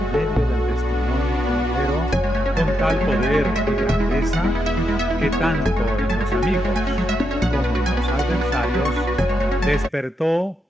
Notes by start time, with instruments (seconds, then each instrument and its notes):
Already playing: analog synth bass F#1, supersaw synth G#3 A3 F#4
0.14 felt piano A4
0.36 analog synth bass B1, supersaw synth B3 D4
1.24 swell
2.12 analog synth bass F#1, acid bass F#3, supersaw synth G#3 A3, felt piano C#5, synth pluck G#5
2.24 acid bass G#3, synth pluck C#5
2.35 acid bass A3, synth pluck C#5
2.46 acid bass C#4, synth pluck C#5
2.57 acid bass F#3, synth pluck A5
2.68 acid bass G#3, synth pluck C#5
2.79 acid bass A3, felt piano C#5, synth pluck C#5
2.90 acid bass C#4, synth pluck G#5
3.01 acid bass F#3, synth pluck C#5
3.12 acid bass G#3, synth pluck C#5
3.23 acid bass A3, synth pluck G#5
3.34 acid bass C#4, synth pluck C#5
3.45 acid bass F#3, synth pluck C#5
3.56 acid bass G#3, synth pluck E5
3.67 acid bass A3, felt piano G#4, synth pluck C#5
3.78 acid bass C#4, synth pluck C#5
3.89 analog synth bass E1, acid bass E3, supersaw synth B3 E4, synth pluck E5
4.00 acid bass G#3, synth pluck E4
4.11 acid bass B3, synth pluck E4
4.22 synth pluck E4, acid bass E4
4.33 acid bass E3, synth pluck F#5
4.44 acid bass G#3, synth pluck E4
4.55 acid bass B3, synth pluck E4
4.66 acid bass E4, synth pluck E5
4.77 acid bass E3, synth pluck E4
4.88 acid bass G#3, synth pluck E4
4.99 acid bass B3, synth pluck E5
5.10 acid bass E4, synth pluck E4
5.21 acid bass E3, synth pluck E4
5.32 acid bass B3, synth pluck C#5
5.43 acid bass B3, synth pluck E4
5.54 acid bass E4, synth pluck E4
5.65 analog synth bass F#1, acid bass F#3, supersaw synth A3 F#4, felt piano A4, synth pluck G#5
5.76 acid bass G#3, synth pluck C#5
5.87 acid bass A3, synth pluck C#5
5.98 acid bass C#4, synth pluck C#5
6.09 acid bass F#3, synth pluck A5
6.21 acid bass G#3, synth pluck C#5
6.32 acid bass A3, felt piano F#4, synth pluck C#5
6.42 acid bass C#4, synth pluck G#5
6.54 acid bass F#3, synth pluck C#5
6.65 acid bass G#3, synth pluck C#5
6.76 acid bass A3, synth pluck G#5
6.87 acid bass C#4, synth pluck C#5
6.98 acid bass F#3, synth pluck C#5
7.09 acid bass G#3, synth pluck E5
7.20 acid bass A3, felt piano D4, synth pluck C#5
7.31 acid bass C#4, synth pluck C#5
7.42 analog synth bass B1, acid bass F#3, supersaw synth B3 D4, synth pluck F#5
7.53 acid bass B3, synth pluck B4
7.64 acid bass D4, synth pluck B4
7.75 acid bass F#4, synth pluck B4
7.86 acid bass F#3, synth pluck G#5
7.97 acid bass B3, synth pluck B4
8.08 acid bass D4, synth pluck B4
8.19 acid bass F#4, synth pluck F#5
8.30 acid bass F#3, synth pluck B4
8.41 acid bass B3, synth pluck B4
8.52 acid bass D4, synth pluck A5
8.63 acid bass F#4, synth pluck B4
8.74 acid bass F#3, synth pluck B4
8.85 acid bass C4, synth pluck C#6
8.96 acid bass D4, synth pluck B4
9.07 acid bass F#4, synth pluck B4
9.18 analog synth bass F#1, acid bass F#3, supersaw synth G#3 A3, felt piano C#5, synth pluck G#5
9.29 acid bass G#3, synth pluck C#5
9.40 acid bass A3, synth pluck C#5
9.51 acid bass C#4, synth pluck C#5
9.62 acid bass F#3, synth pluck A5
9.73 acid bass G#3, synth pluck C#5
9.84 acid bass A3, synth pluck C#5, felt piano C#5